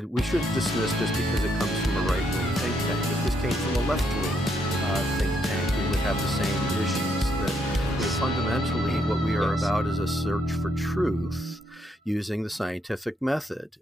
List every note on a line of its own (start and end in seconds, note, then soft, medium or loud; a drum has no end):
0.17 0.38 A1 medium
0.17 0.89 A2 medium
0.17 0.90 A2 medium
0.17 2.07 E3 medium
0.17 0.66 E3 medium
0.17 0.63 A3 medium
0.17 0.65 C#4 loud
0.17 0.67 E4 loud
0.17 0.67 A4 medium
0.17 kick loud
0.17 closed hi-hat medium
0.21 0.67 C#4 loud
0.21 0.69 E4 loud
0.21 0.44 C#5 medium
0.42 0.62 A1 medium
0.42 0.93 E5 medium
0.42 closed hi-hat medium
0.64 0.86 A1 medium
0.64 1.13 E3 medium
0.64 0.91 A3 medium
0.64 0.91 C#4 medium
0.64 1.15 C#4 medium
0.64 0.90 E4 medium
0.64 0.88 A4 medium
0.64 snare loud
0.64 closed hi-hat medium
0.69 1.16 E4 medium
0.89 1.10 A1 medium
0.89 1.58 A3 medium
0.89 1.60 C#4 medium
0.89 1.62 E4 medium
0.89 1.62 A4 medium
0.89 1.13 A4 medium
0.89 1.15 G#5 medium
0.89 closed hi-hat medium
1.13 1.34 E1 medium
1.13 1.61 A2 medium
1.13 1.60 E3 medium
1.13 1.37 C#4 medium
1.13 1.36 E4 medium
1.13 1.61 A4 medium
1.13 1.63 A5 loud
1.13 closed hi-hat medium
1.36 1.57 A1 medium
1.36 1.61 C#4 medium
1.36 1.63 E4 medium
1.36 kick medium
1.36 closed hi-hat medium
1.60 1.81 A1 medium
1.60 2.07 E3 medium
1.60 1.86 A3 medium
1.60 1.85 C#4 medium
1.60 2.08 C#4 medium
1.60 1.85 E4 medium
1.60 2.10 E4 medium
1.60 1.83 A4 medium
1.60 1.85 C#5 medium
1.60 2.09 G#5 medium
1.60 snare loud
1.60 closed hi-hat medium
1.84 2.05 A1 medium
1.84 2.09 A3 medium
1.84 2.08 C#4 medium
1.84 2.10 E4 medium
1.84 2.07 A4 medium
1.84 2.09 A4 medium
1.84 kick medium
1.84 closed hi-hat medium
2.07 2.29 E1 medium
2.07 2.54 E3 medium
2.07 2.55 E3 medium
2.07 2.56 B3 loud
2.07 2.55 B3 medium
2.07 2.57 D4 medium
2.07 2.56 D4 medium
2.07 2.58 G#4 medium
2.07 2.57 G#4 loud
2.07 2.58 F#5 medium
2.07 kick loud
2.07 closed hi-hat medium
2.32 2.53 E1 medium
2.32 2.80 F#4 medium
2.32 closed hi-hat medium
2.55 2.76 E1 medium
2.55 3.48 E3 medium
2.55 3.02 E3 medium
2.55 2.81 B3 medium
2.55 3.03 B3 medium
2.55 2.79 D4 medium
2.55 3.05 D4 medium
2.55 2.77 G#4 medium
2.55 3.01 E5 medium
2.55 snare loud
2.55 closed hi-hat medium
2.59 3.06 G#4 medium
2.78 3.00 A1 medium
2.78 3.49 B3 medium
2.78 3.50 D4 medium
2.78 3.52 G#4 medium
2.78 3.02 G#4 medium
2.78 closed hi-hat medium
3.03 3.23 A1 medium
3.03 3.50 E3 medium
3.03 3.29 B3 medium
3.03 3.27 D4 medium
3.03 3.51 G#4 medium
3.03 closed hi-hat medium
3.07 3.26 G#4 medium
3.27 3.47 E1 medium
3.27 3.51 B3 medium
3.27 3.52 D4 medium
3.27 3.53 G#4 medium
3.27 kick medium
3.27 closed hi-hat medium
3.49 3.71 E1 medium
3.49 3.97 E3 medium
3.49 3.98 E3 medium
3.49 3.76 B3 medium
3.49 3.98 B3 medium
3.49 3.74 D4 medium
3.49 3.75 B4 medium
3.49 snare loud
3.49 closed hi-hat medium
3.53 3.99 D4 medium
3.53 3.72 G#4 medium
3.53 3.99 G#4 medium
3.74 3.96 E1 medium
3.74 3.98 B3 medium
3.74 3.98 D4 medium
3.74 3.97 G#4 medium
3.74 3.99 G#4 medium
3.74 kick medium
3.74 closed hi-hat medium
3.97 4.19 F#1 medium
3.97 4.70 F#2 medium
3.97 4.71 C#3 medium
3.97 4.45 E3 medium
3.97 4.45 F#3 medium
3.97 4.46 A3 medium
3.97 4.46 A3 loud
3.97 4.48 C#4 loud
3.97 4.49 F#4 loud
3.97 4.24 C#5 loud
3.97 kick loud
3.97 closed hi-hat medium
3.97 tambourine medium
4.02 4.48 A4 loud
4.22 4.43 F#1 medium
4.22 4.74 E5 loud
4.22 closed hi-hat medium
4.22 tambourine medium
4.46 4.67 F#1 medium
4.46 4.95 E3 medium
4.46 4.95 F#3 medium
4.46 4.95 A3 medium
4.46 4.72 A3 medium
4.46 4.96 C#4 medium
4.46 4.71 C#4 medium
4.46 4.68 F#4 medium
4.46 4.96 A4 medium
4.46 snare loud
4.46 closed hi-hat medium
4.46 tambourine loud
4.70 4.91 F#1 loud
4.70 5.43 A3 medium
4.70 5.44 C#4 medium
4.70 5.45 F#4 medium
4.70 4.95 A4 medium
4.70 closed hi-hat medium
4.70 tambourine medium
4.74 5.47 G#5 loud
4.94 5.15 C#2 medium
4.94 5.43 F#2 loud
4.94 5.44 C#3 loud
4.94 5.22 E3 loud
4.94 5.20 A3 loud
4.94 5.19 C#4 medium
4.94 5.44 A4 medium
4.94 5.18 A4 loud
4.94 closed hi-hat medium
4.94 tambourine soft
5.19 5.40 F#1 loud
5.19 5.43 E3 medium
5.19 5.43 A3 medium
5.19 5.45 C#4 medium
5.19 5.46 A4 medium
5.19 kick medium
5.19 closed hi-hat medium
5.19 tambourine medium
5.43 5.64 F#1 medium
5.43 5.94 E3 medium
5.43 5.91 F#3 medium
5.43 5.70 A3 medium
5.43 5.92 A3 medium
5.43 5.69 C#4 medium
5.43 5.93 C#4 medium
5.43 5.67 F#4 medium
5.43 5.68 C#5 medium
5.43 snare loud
5.43 closed hi-hat medium
5.43 tambourine medium
5.47 5.93 A4 medium
5.47 5.71 F#5 loud
5.68 5.89 F#1 medium
5.68 5.93 A3 medium
5.68 5.93 C#4 medium
5.68 5.91 F#4 medium
5.68 5.93 A4 medium
5.68 kick medium
5.68 closed hi-hat medium
5.68 tambourine soft
5.72 7.46 E5 medium
5.92 6.15 C#2 medium
5.92 6.69 C#3 medium
5.92 6.43 E3 medium
5.92 6.42 E3 medium
5.92 6.43 G#3 medium
5.92 6.43 B3 medium
5.92 6.45 C#4 medium
5.92 6.46 G#4 loud
5.92 kick medium
5.92 closed hi-hat medium
5.92 tambourine medium
5.97 6.46 G#4 loud
6.19 6.40 C#2 medium
6.19 6.70 F#4 medium
6.19 closed hi-hat medium
6.19 tambourine medium
6.43 6.65 C#2 medium
6.43 6.94 E3 medium
6.43 6.95 E3 medium
6.43 6.71 G#3 medium
6.43 6.94 B3 medium
6.43 6.69 C#4 medium
6.43 6.95 C#4 medium
6.43 6.67 G#4 medium
6.43 6.96 G#4 medium
6.43 snare loud
6.43 closed hi-hat medium
6.43 tambourine loud
6.69 6.91 F#2 medium
6.69 7.47 G#3 medium
6.69 7.48 C#4 medium
6.69 7.49 G#4 medium
6.69 6.95 G#4 medium
6.69 closed hi-hat medium
6.69 tambourine medium
6.94 7.17 F#2 medium
6.94 7.47 C#3 medium
6.94 7.46 E3 medium
6.94 7.23 B3 medium
6.94 7.21 C#4 loud
6.94 7.48 G#4 medium
6.94 7.19 G#4 medium
6.94 closed hi-hat medium
7.20 7.44 C#2 medium
7.20 7.47 B3 medium
7.20 7.48 C#4 medium
7.20 7.49 G#4 medium
7.20 kick medium
7.20 closed hi-hat medium
7.20 tambourine medium
7.47 7.71 C#2 medium
7.47 8.00 E3 medium
7.47 7.76 G#3 medium
7.47 8.01 B3 medium
7.47 8.02 C#4 medium
7.47 7.74 C#4 medium
7.47 8.02 G#4 medium
7.47 7.73 G#4 medium
7.47 7.75 B4 medium
7.47 snare loud
7.47 closed hi-hat medium
7.47 tambourine medium
7.74 7.98 C#2 medium
7.74 8.02 G#3 soft
7.74 8.01 C#4 medium
7.74 8.00 G#4 medium
7.74 8.02 G#4 medium
7.74 kick medium
7.74 closed hi-hat medium
7.74 tambourine soft
8.01 11.37 E1 medium
8.01 11.51 E3 medium
8.01 11.52 B3 medium
8.01 11.53 B3 loud
8.01 11.54 D4 medium
8.01 11.54 D4 loud
8.01 8.80 E4 medium
8.01 11.55 G#4 loud
8.01 11.36 E5 medium
8.01 tambourine medium
8.05 11.55 G#4 medium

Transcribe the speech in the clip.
know we shouldn't dismiss just because it comes from a right wing think tank. If this came from a left wing uh, think tank, we would have the same issues. That yes. you know, fundamentally, what we are yes. about is a search for truth using the scientific method,